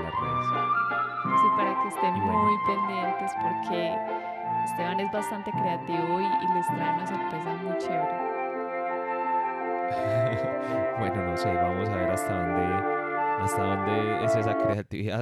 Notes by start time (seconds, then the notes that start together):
Already playing: A#5
0.12 C6
0.19 B1 B2 D6
0.53 D4 G#4 F5
0.73 F6
0.90 D4 G#4 F5 E6
1.17 D6
1.24 C2 C3 C6
1.51 A5
1.59 E4 G4 C5 G5
1.77 C6
1.95 E4 G4 C5 A5
2.22 A#5
2.30 A#1 A#2 C6
2.65 E4 G4 C5
2.84 F5
3.01 E4 G4 C5 G5
3.36 A1 A2 A5
3.63 F5
3.71 F4 A4 C5 E5
3.89 A5
4.07 F4 A4 C5 F5
4.35 G5
4.43 A#1 A#2 A5
4.79 D4 G4 D5
4.98 G5
5.16 D4 G4 D5 A#5
5.53 C2 C3 A5
5.92 F4 F5
6.23 D4
6.31 C4 F4 F5
6.51 F4
6.68 C2 C3 D4
6.98 E4
7.06 F4 G4 E5
7.46 G4 E5
7.65 E4 E5
7.82 F3 C4 F4 F5
8.00 A4 A5
8.19 C4 G4 A4 G5
8.55 C4 F4 A4 F5
8.89 A4 A5
9.25 C4 A4
9.42 G4 G5
9.60 C4 F4 A4 F5
9.95 C3 C4 E4 E5
10.31 C4 A#4
10.50 D4 D5
10.69 C4 E4 A#4 E5
10.87 G4 G5
11.04 F3 F4 F5
11.38 C4 A4
11.74 C4 A4
11.92 E4 E5
12.09 D3 D4 F4 F5
12.44 D4 G4 A4 G5
12.81 D4 F4 A4 F5
13.15 A4 A5
13.51 D4 F4 A4 F5
13.69 G4 G5
13.80 G5
13.86 D4 F4 A4 F5
14.21 A2 C#4 E4 E5
14.38 F4 F5
14.56 C#4 E4 G4 E5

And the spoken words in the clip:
las redes. Sí, para que estén muy pendientes porque Esteban es bastante creativo y les trae una sorpresa muy chévere. bueno, no sé, vamos a ver hasta dónde, hasta dónde es esa creatividad,